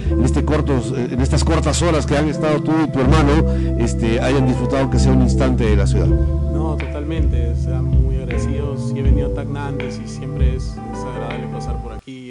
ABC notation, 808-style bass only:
X:1
M:4/4
L:1/16
Q:"Swing 16ths" 1/4=80
K:Ddor
V:1 name="808-style bass" clef=bass
D,,4 z2 D,,6 z4 | C,,8- C,,2 C,,4 C,,2 | D,,6 D,,4 _B,,,2 D,,2 z2 | A,,,6- A,,, A,,,6- A,,, A,,,2 |]